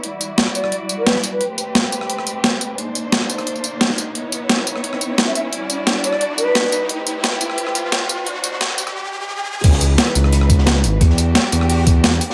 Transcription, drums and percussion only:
0.04 closed hi-hat medium
0.21 closed hi-hat medium
0.21 tambourine medium
0.38 snare loud
0.38 closed hi-hat medium
0.47 cross-stick soft
0.55 closed hi-hat medium
0.55 tambourine medium
0.64 cross-stick soft
0.72 closed hi-hat medium
0.89 closed hi-hat medium
0.89 tambourine medium
1.07 snare loud
1.07 closed hi-hat medium
1.15 snare soft
1.23 closed hi-hat medium
1.23 tambourine medium
1.41 closed hi-hat medium
1.58 closed hi-hat medium
1.58 tambourine medium
1.75 snare loud
1.75 closed hi-hat medium
1.84 cross-stick soft
1.92 closed hi-hat medium
1.92 tambourine medium
2.01 cross-stick soft
2.10 closed hi-hat medium
2.19 cross-stick soft
2.27 closed hi-hat medium
2.27 tambourine medium
2.44 snare loud
2.44 closed hi-hat medium
2.61 closed hi-hat medium
2.61 tambourine medium
2.78 closed hi-hat medium
2.95 closed hi-hat medium
2.95 tambourine medium
3.12 snare loud
3.12 closed hi-hat medium
3.21 cross-stick soft
3.30 closed hi-hat medium
3.30 tambourine medium
3.38 cross-stick soft
3.38 tambourine soft
3.47 closed hi-hat medium
3.55 tambourine soft
3.64 closed hi-hat medium
3.64 tambourine medium
3.81 snare loud
3.81 closed hi-hat medium
3.90 snare soft
3.98 closed hi-hat medium
3.98 tambourine medium
4.15 closed hi-hat medium
4.32 closed hi-hat medium
4.32 tambourine medium
4.49 snare loud
4.49 closed hi-hat medium
4.58 cross-stick soft
4.67 closed hi-hat medium
4.67 tambourine medium
4.76 cross-stick soft
4.84 closed hi-hat medium
4.93 cross-stick soft
5.01 closed hi-hat medium
5.01 tambourine medium
5.18 snare loud
5.18 closed hi-hat medium
5.35 closed hi-hat medium
5.35 tambourine medium
5.53 closed hi-hat medium
5.70 closed hi-hat medium
5.70 tambourine medium
5.87 snare loud
5.87 closed hi-hat medium
5.96 cross-stick soft
6.04 closed hi-hat medium
6.04 tambourine medium
6.13 cross-stick soft
6.21 closed hi-hat medium
6.38 closed hi-hat medium
6.38 tambourine medium
6.55 snare loud
6.55 closed hi-hat medium
6.64 snare soft
6.72 closed hi-hat medium
6.72 tambourine medium
6.89 closed hi-hat medium
7.07 closed hi-hat loud
7.07 tambourine medium
7.24 snare loud
7.24 closed hi-hat medium
7.32 cross-stick soft
7.41 closed hi-hat medium
7.41 tambourine medium
7.50 cross-stick soft
7.58 closed hi-hat medium
7.67 cross-stick soft
7.75 closed hi-hat loud
7.75 tambourine medium
7.92 snare loud
7.92 closed hi-hat medium
8.09 closed hi-hat medium
8.09 tambourine medium
8.27 closed hi-hat medium
8.44 closed hi-hat loud
8.44 tambourine medium
8.61 snare loud
8.61 closed hi-hat medium
8.70 cross-stick soft
8.78 closed hi-hat loud
8.78 tambourine medium
8.87 cross-stick soft
8.87 tambourine soft
9.64 kick loud
9.64 closed hi-hat medium
9.64 crash loud
9.72 snare medium
9.80 closed hi-hat medium
9.80 tambourine medium
9.98 snare loud
9.98 closed hi-hat medium
10.06 cross-stick soft
10.06 closed hi-hat soft
10.15 closed hi-hat loud
10.15 closed hi-hat medium
10.15 tambourine medium
10.24 cross-stick soft
10.32 closed hi-hat medium
10.32 closed hi-hat loud
10.41 cross-stick soft
10.50 kick loud
10.50 closed hi-hat medium
10.50 tambourine medium
10.58 snare soft
10.66 snare loud
10.66 closed hi-hat medium
10.75 snare soft
10.84 closed hi-hat loud
10.84 closed hi-hat medium
10.84 tambourine medium
11.01 kick loud
11.01 closed hi-hat medium
11.10 snare soft
11.18 closed hi-hat medium
11.18 tambourine medium
11.35 snare loud
11.35 closed hi-hat medium
11.44 cross-stick medium
11.52 closed hi-hat medium
11.52 tambourine medium
11.61 cross-stick soft
11.69 closed hi-hat medium
11.69 open hi-hat medium
11.87 kick loud
11.87 closed hi-hat medium
11.87 tambourine medium
12.04 snare loud
12.04 closed hi-hat medium
12.13 closed hi-hat soft
12.21 closed hi-hat medium
12.21 tambourine medium
12.30 snare medium

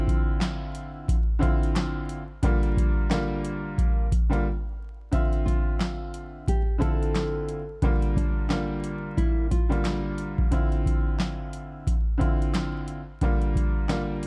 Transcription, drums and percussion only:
0.07 kick medium
0.07 closed hi-hat medium
0.41 snare loud
0.41 clap medium
0.41 closed hi-hat loud
0.75 closed hi-hat medium
1.08 kick loud
1.08 closed hi-hat loud
1.42 kick loud
1.42 closed hi-hat medium
1.63 closed hi-hat medium
1.76 snare loud
1.76 clap loud
1.76 closed hi-hat loud
2.09 closed hi-hat medium
2.43 kick loud
2.43 closed hi-hat medium
2.63 closed hi-hat soft
2.77 kick loud
2.77 closed hi-hat medium
3.11 snare loud
3.11 clap medium
3.11 closed hi-hat loud
3.45 closed hi-hat medium
3.78 kick medium
3.78 closed hi-hat loud
4.12 kick medium
4.12 closed hi-hat medium
4.33 closed hi-hat medium
5.12 kick loud
5.12 closed hi-hat medium
5.33 closed hi-hat soft
5.47 kick medium
5.47 closed hi-hat medium
5.81 snare loud
5.81 clap medium
5.81 closed hi-hat loud
6.14 closed hi-hat medium
6.48 kick medium
6.48 closed hi-hat medium
6.82 kick medium
6.82 closed hi-hat medium
7.03 closed hi-hat medium
7.15 snare loud
7.15 clap loud
7.15 closed hi-hat loud
7.49 closed hi-hat medium
7.82 kick loud
7.82 closed hi-hat medium
8.02 closed hi-hat soft
8.16 kick medium
8.16 closed hi-hat medium
8.50 snare loud
8.50 clap medium
8.50 closed hi-hat loud
8.84 closed hi-hat medium
9.17 kick medium
9.17 closed hi-hat medium
9.51 kick medium
9.51 closed hi-hat medium
9.72 closed hi-hat medium
9.85 snare loud
9.85 clap loud
9.85 closed hi-hat loud
10.18 closed hi-hat medium
10.38 kick loud
10.52 kick loud
10.52 closed hi-hat medium
10.72 closed hi-hat soft
10.86 kick medium
10.86 closed hi-hat medium
11.20 snare loud
11.20 clap medium
11.20 closed hi-hat loud
11.53 closed hi-hat medium
11.87 kick medium
11.87 closed hi-hat medium
12.21 kick medium
12.21 closed hi-hat medium
12.42 closed hi-hat medium
12.54 snare loud
12.54 clap loud
12.54 closed hi-hat loud
12.88 closed hi-hat medium
13.21 kick loud
13.21 closed hi-hat medium
13.42 closed hi-hat soft
13.56 kick medium
13.56 closed hi-hat medium
13.89 snare loud
13.89 clap medium
13.89 closed hi-hat loud
14.23 closed hi-hat medium

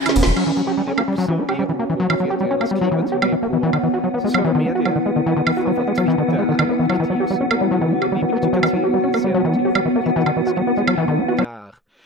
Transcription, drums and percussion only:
0.06 snare medium
0.06 closed hi-hat medium
0.06 tambourine soft
0.06 high woodblock medium
0.16 open hi-hat loud
0.16 tambourine loud
0.23 snare medium
0.23 open hi-hat medium
0.23 tambourine soft
0.36 crash medium
0.36 high woodblock soft
0.98 high woodblock medium
1.49 high woodblock soft
2.10 high woodblock medium
2.61 high woodblock soft
3.22 high woodblock medium
3.73 high woodblock soft
4.34 high woodblock medium
4.85 high woodblock soft
5.47 high woodblock medium
5.98 high woodblock soft
6.59 high woodblock medium
6.90 high woodblock soft
7.51 high woodblock medium
8.02 high woodblock soft
8.63 high woodblock medium
9.14 high woodblock soft
9.75 high woodblock medium
10.26 high woodblock soft
10.88 high woodblock medium
11.39 high woodblock soft

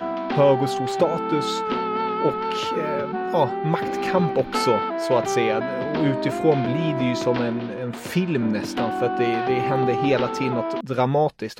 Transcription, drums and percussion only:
0.17 ride medium
0.30 snare loud
0.30 hi-hat pedal soft
0.30 ride medium
0.87 ride medium
1.00 kick loud
1.00 ride medium
1.57 ride medium
1.70 snare medium
1.70 hi-hat pedal medium
1.70 ride medium
1.95 snare soft
2.07 snare soft
2.28 kick loud
2.28 snare soft
2.28 ride medium
2.42 ride medium
2.63 kick medium
2.99 kick loud
2.99 ride medium
3.82 kick loud
3.82 crash medium
3.82 ride medium
4.18 kick loud
4.39 kick medium
4.39 ride medium
4.52 snare medium
4.52 hi-hat pedal medium
4.52 ride medium
4.78 snare soft
5.11 snare soft
5.11 ride medium
5.23 kick loud
5.23 ride medium
5.81 kick loud
5.81 ride medium
5.94 snare medium
5.94 hi-hat pedal soft
5.94 ride medium
6.29 kick medium
6.52 snare soft
6.52 ride medium
6.65 kick loud
6.65 ride medium
7.00 kick medium
7.21 kick medium
7.21 ride medium
7.34 snare loud
7.34 hi-hat pedal medium
7.34 ride medium
7.60 snare soft
7.93 snare soft
7.93 ride medium
8.05 kick medium
8.05 ride medium
8.63 kick loud
8.63 ride medium
8.77 snare medium
8.77 hi-hat pedal medium
8.77 ride medium
9.34 snare soft
9.34 ride medium
9.47 kick loud
9.47 ride medium
9.83 kick medium
10.04 kick medium
10.04 ride medium
10.17 snare loud
10.17 hi-hat pedal medium
10.17 ride medium
10.42 snare soft
10.76 snare soft
10.76 ride medium

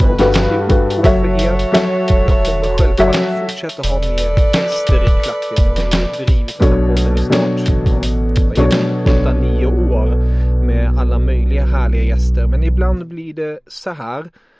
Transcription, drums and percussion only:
0.00 kick loud
0.19 snare soft
0.19 closed hi-hat medium
0.34 snare loud
0.34 closed hi-hat medium
0.70 kick loud
0.70 closed hi-hat medium
0.90 closed hi-hat medium
1.04 kick loud
1.04 closed hi-hat loud
1.39 closed hi-hat medium
1.59 closed hi-hat medium
1.75 snare loud
1.75 closed hi-hat loud
2.08 kick loud
2.08 closed hi-hat medium
2.28 kick loud
2.28 closed hi-hat medium
2.45 closed hi-hat medium
2.64 closed hi-hat soft
2.78 kick loud
2.78 closed hi-hat medium
2.98 closed hi-hat medium
3.13 snare loud
3.13 closed hi-hat medium
3.49 closed hi-hat medium
3.69 closed hi-hat medium
3.83 closed hi-hat loud
4.03 closed hi-hat soft
4.18 closed hi-hat medium
4.37 kick loud
4.37 closed hi-hat medium
4.53 snare loud
4.53 closed hi-hat loud
4.72 closed hi-hat soft
4.87 kick loud
4.87 closed hi-hat medium
5.07 kick medium
5.07 closed hi-hat medium
5.24 closed hi-hat medium
5.42 closed hi-hat soft
5.56 kick medium
5.56 closed hi-hat medium
5.76 snare soft
5.76 closed hi-hat medium
5.91 snare loud
5.91 closed hi-hat medium
6.13 closed hi-hat soft
6.27 kick loud
6.27 closed hi-hat medium
6.48 closed hi-hat medium
6.62 kick loud
6.62 closed hi-hat medium
6.97 closed hi-hat medium
7.17 closed hi-hat medium
7.32 snare loud
7.32 closed hi-hat medium
7.66 kick medium
7.66 closed hi-hat medium
7.86 kick medium
7.86 closed hi-hat medium
8.03 closed hi-hat medium
8.36 kick medium
8.36 closed hi-hat medium
8.55 closed hi-hat medium
8.71 snare loud
8.71 closed hi-hat medium
9.06 kick loud
9.06 snare medium

